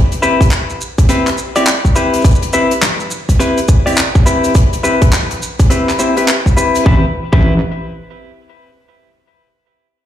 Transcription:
0.12 closed hi-hat, shaker
0.22 C4 E4 G4 B4, shaker
0.41 kick, closed hi-hat, shaker
0.51 clap, closed hi-hat, shaker
0.70 shaker
0.81 shaker
0.98 kick, closed hi-hat, shaker
1.09 C4 E4 G4 B4, closed hi-hat, shaker
1.27 clap, closed hi-hat, shaker
1.38 shaker
1.56 C4 E4 G4 D5, closed hi-hat, shaker
1.67 clap, closed hi-hat, shaker
1.85 kick, shaker
1.96 C4 E4 G4 B4, shaker
2.14 closed hi-hat, shaker
2.21 kick, closed hi-hat, shaker
2.25 shaker
2.31 shaker
2.35 shaker
2.42 closed hi-hat, shaker
2.53 C4 E4 G4 B4, shaker
2.71 closed hi-hat, shaker
2.82 clap, snare, closed hi-hat, shaker
3.00 shaker
3.11 shaker
3.29 kick, closed hi-hat, shaker
3.39 C4 E4 G4 B4, closed hi-hat, shaker
3.58 closed hi-hat, shaker
3.68 kick, shaker
3.86 C4 E4 G4 D5, closed hi-hat, shaker
3.89 shaker
3.92 shaker
3.95 shaker
3.98 clap, closed hi-hat, shaker
4.15 kick, shaker
4.26 C4 E4 G4 B4, shaker
4.44 closed hi-hat, shaker
4.55 kick, closed hi-hat, shaker
4.73 closed hi-hat, shaker
4.83 C4 E4 G4 B4, shaker
5.02 kick, closed hi-hat, shaker
5.12 clap, snare, closed hi-hat, shaker
5.31 closed hi-hat, shaker
5.42 shaker
5.59 kick, closed hi-hat, shaker
5.70 C4 E4 G4 B4, closed hi-hat, shaker
5.89 clap, closed hi-hat, shaker
5.99 C4 E4 G4 C5, shaker
6.17 C4 E4 G4 B4, closed hi-hat, shaker
6.28 clap, closed hi-hat, shaker
6.46 kick, shaker
6.57 C4 E4 G4 B4, shaker
6.75 closed hi-hat, shaker
6.85 A1 C4 E4 G4 B4, kick
7.33 A1 C4 E4 G4 B4, kick

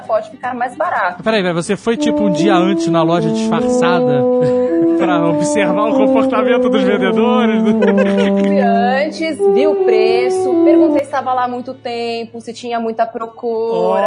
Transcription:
1.98 D4
2.39 E4
3.17 A3
3.58 B3
4.69 E4
5.09 D4
5.91 C4
6.31 B3
6.73 C4
6.83 B3
6.90 A3
6.97 B3
7.07 A3
7.80 G3
9.40 G4
9.79 F#4
10.52 E4
10.88 D4

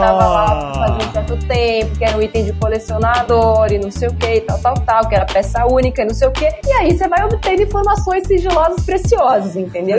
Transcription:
0.07 closed hi-hat
0.20 F#1, kick, open hi-hat
0.34 closed hi-hat
0.47 kick, closed hi-hat
0.61 closed hi-hat
0.74 D2, closed hi-hat
0.88 kick, closed hi-hat
1.01 snare, clap, closed hi-hat
1.14 D2, closed hi-hat
1.28 D2, closed hi-hat
1.41 closed hi-hat
1.55 kick, closed hi-hat
1.68 closed hi-hat
1.81 D2, closed hi-hat
1.95 closed hi-hat
2.08 snare, clap, closed hi-hat
2.22 closed hi-hat
2.35 E2, open hi-hat
2.48 closed hi-hat
2.62 kick, closed hi-hat
2.75 closed hi-hat
2.88 E2, closed hi-hat
3.02 kick, closed hi-hat
3.15 snare, clap, closed hi-hat
3.29 E2, closed hi-hat
3.42 E2, closed hi-hat
3.55 closed hi-hat
3.69 kick, closed hi-hat
3.82 closed hi-hat
3.96 E2, closed hi-hat
4.09 closed hi-hat
4.22 snare, clap, closed hi-hat
4.36 closed hi-hat
4.49 E2, kick, open hi-hat
4.63 closed hi-hat
4.76 kick, closed hi-hat
4.89 closed hi-hat
5.03 A1, closed hi-hat
5.16 kick, closed hi-hat
5.29 snare, clap, closed hi-hat
5.43 A1, closed hi-hat
5.56 A1, closed hi-hat
5.69 closed hi-hat
5.83 kick, closed hi-hat
5.96 closed hi-hat
6.10 A1, closed hi-hat
6.23 closed hi-hat
6.36 snare, clap, closed hi-hat
6.50 closed hi-hat
6.63 F#1, open hi-hat
6.77 closed hi-hat
6.90 kick, closed hi-hat
7.04 closed hi-hat
7.17 F#1, closed hi-hat
7.30 kick, closed hi-hat
7.44 snare, clap, closed hi-hat
7.57 F#1, closed hi-hat
7.71 F#1, closed hi-hat
7.84 closed hi-hat
7.97 kick, closed hi-hat
8.11 closed hi-hat
8.24 F#1, closed hi-hat
8.38 closed hi-hat
8.51 snare, clap, closed hi-hat
8.64 closed hi-hat
8.78 F#1, kick, open hi-hat
8.91 closed hi-hat
9.05 kick, closed hi-hat

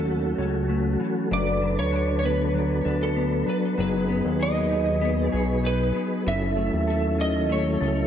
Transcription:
Already playing: D#2 F#3 A3 C#4 F#4 A4
0.38 C#2 C#4
0.69 A3
1.00 E3
1.31 F#1 F#3 D4 B4 D5
1.62 F#3
1.78 D2 C#5
1.92 D4
2.19 C#5
2.23 B3 B4
2.54 F#3
2.85 D2 D4
3.03 A4
3.16 B3
3.47 F#3 B4
3.78 F#1 F#3 D#4 G#4 B4
4.09 B3
4.25 D#2
4.39 G#4 D#5
4.71 D#4
5.01 B3
5.28 G#4 C#5
5.33 B1
5.63 D#4 B4
5.95 B3
6.26 F#1 C#4 E4 A4 E5
6.57 A3
6.73 D#2
6.87 A4
7.18 C#4 D#5
7.49 A3 C#5
7.81 C#2 A4

